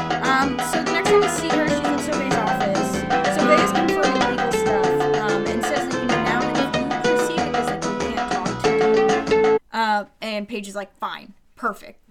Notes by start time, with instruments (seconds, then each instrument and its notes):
Already playing: upright bass E2, nylon-string guitar E3 G#3 B3 E4, oud E4
0.10 muted cavaquinho stroke, pandeiro, tamborim
0.24 nylon-string guitar G#3 B3 E4, cavaquinho G#4 B4 E5, pandeiro, shaker
0.42 upright bass E2, nylon-string guitar B2, cavaquinho E4 G#4 B4 E5, pandeiro, shaker, surdo
0.59 cavaquinho G#4 B4 E5, pandeiro, tamborim, shaker
0.73 nylon-string guitar G#3 B3 E4, muted cavaquinho stroke, pandeiro, tamborim
0.86 oud G4, cavaquinho G#4 B4 E5, pandeiro, shaker
1.05 upright bass E2, nylon-string guitar E3 G#3 B3 E4, cavaquinho E4 G#4 B4 E5, oud G#4, pandeiro, tamborim, shaker, surdo
1.21 oud F4, cavaquinho G#4 B4 E5, pandeiro, tamborim, shaker
1.36 oud E4, pandeiro, surdo
1.50 nylon-string guitar G#3 B3 E4, oud D#4, cavaquinho G#4 B4 E5, pandeiro, tamborim, shaker
1.68 upright bass E2, nylon-string guitar B2, oud D4, pandeiro, shaker, surdo
1.84 nylon-string guitar G#3 B3 E4, cavaquinho G#4 B4 E5, pandeiro, tamborim, shaker
1.97 cavaquinho E4 G#4 B4 E5, pandeiro
2.12 nylon-string guitar G3 C4 E4, cavaquinho G#4 B4 E5, pandeiro, shaker
2.31 upright bass A1, nylon-string guitar A2, cavaquinho A4 C5 E5 G5, pandeiro, tamborim, shaker, surdo
2.47 cavaquinho C5 E5 G5, pandeiro, tamborim, shaker
2.60 muted cavaquinho stroke, pandeiro, tamborim
2.75 nylon-string guitar G3 C4 E4, cavaquinho C5 E5 G5, pandeiro, shaker
2.94 upright bass A1, nylon-string guitar E3, cavaquinho A4 C5 E5 G5, pandeiro, shaker, surdo
3.10 oud E3, nylon-string guitar G3 C4 E4, cavaquinho C5 E5 G5, pandeiro, tamborim, shaker
3.24 oud G3, muted cavaquinho stroke, pandeiro, tamborim, shaker
3.39 nylon-string guitar G3 C4 E4, oud B3, cavaquinho C5 E5 G5, pandeiro, shaker
3.57 upright bass A1, nylon-string guitar A2 G3 C4 E4, oud C4, cavaquinho A4 C5 E5 G5, pandeiro, tamborim, shaker, surdo
3.74 oud E4, cavaquinho C5 E5 G5, pandeiro, tamborim, shaker
3.88 oud G4, pandeiro
4.03 nylon-string guitar G3 C4 E4, cavaquinho C5 E5 G5, oud C5, pandeiro, tamborim, shaker
4.15 oud C5
4.20 upright bass C2, nylon-string guitar E3, oud B4, pandeiro, tamborim, shaker, surdo
4.38 cavaquinho C5 E5 G5, pandeiro, tamborim, shaker
4.51 upright bass D2, nylon-string guitar G3 C4 E4, cavaquinho A4 C5 E5 G5, oud A4, pandeiro, shaker, surdo
4.66 cavaquinho C5 E5 G5, pandeiro, shaker, surdo
4.83 upright bass D2, nylon-string guitar D3 C4 F4 A4, cavaquinho F4 A4 C5 D5, pandeiro, tamborim, shaker, surdo
5.00 cavaquinho A4 C5 D5, pandeiro, tamborim, shaker
5.14 muted cavaquinho stroke, pandeiro, tamborim
5.29 nylon-string guitar C4 F4 A4, cavaquinho A4 C5 D5, pandeiro, shaker
5.46 upright bass A1, nylon-string guitar A2, cavaquinho F4 A4 C5 D5, pandeiro, shaker, surdo
5.63 cavaquinho A4 C5 D5, pandeiro, tamborim, shaker
5.76 nylon-string guitar C4 F4 A4, muted cavaquinho stroke, pandeiro, tamborim, shaker
5.91 upright bass C2, cavaquinho A4 C5 D5, pandeiro, shaker
6.09 upright bass D#2, nylon-string guitar D#3 A3 B3 F#4, cavaquinho D#4 A4 B4 D#5, oud F4, pandeiro, tamborim, shaker, surdo
6.25 nylon-string guitar A3 B3 F#4, cavaquinho A4 B4 D#5, pandeiro, tamborim, shaker
6.40 oud D#4, pandeiro
6.55 upright bass D#2, oud C#4, cavaquinho A4 B4 D#5, pandeiro, tamborim, shaker
6.73 upright bass C#2, nylon-string guitar D#3 A3 B3 F#4, oud D#5, pandeiro, shaker, surdo
6.90 cavaquinho A4 B4 D#5, pandeiro, tamborim, shaker
7.04 nylon-string guitar A3 B3 F#4, cavaquinho D#4 A4 B4 D#5, oud B4, pandeiro, shaker
7.19 cavaquinho A4 B4 D#5, pandeiro, shaker
7.37 upright bass E2, nylon-string guitar E3 G#3 B3 E4, cavaquinho E4 G#4 B4 E5, pandeiro, tamborim, shaker, surdo
7.54 cavaquinho G#4 B4 E5, pandeiro, tamborim, shaker
7.67 muted cavaquinho stroke, pandeiro, tamborim
7.82 nylon-string guitar G#3 B3 E4, cavaquinho G#4 B4 E5, pandeiro, shaker
8.00 upright bass B1, nylon-string guitar B2, cavaquinho E4 G#4 B4 E5, pandeiro, shaker, surdo
8.17 cavaquinho G#4 B4 E5, pandeiro, tamborim, shaker
8.31 nylon-string guitar G#3 B3 E4, muted cavaquinho stroke, pandeiro, tamborim, shaker
8.46 upright bass B1, cavaquinho G#4 B4 E5, pandeiro, shaker
8.64 upright bass E2, nylon-string guitar E3 A3 C#4 E4, cavaquinho E4 A4 C#5 E5, oud A4, pandeiro, tamborim, shaker, surdo
8.81 nylon-string guitar A3 C#4 E4, cavaquinho A4 C#5 E5, pandeiro, tamborim, shaker
8.94 oud G4, pandeiro
9.08 upright bass E2, cavaquinho C#5 E5, pandeiro, tamborim, shaker
9.12 oud F4, cavaquinho A4
9.27 upright bass A1, nylon-string guitar E3 A3 C#4 E4, oud A4, pandeiro, shaker, surdo
9.44 cavaquinho A4 C#5 E5, pandeiro, tamborim, shaker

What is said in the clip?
Um, so the next time we see her, she's in Sauve's office. Sauve is confirming legal stuff, um, and says like, you know, now that if you proceed with this, like, you can't talk to Dean. Uh, and Paige is like, fine, perfect.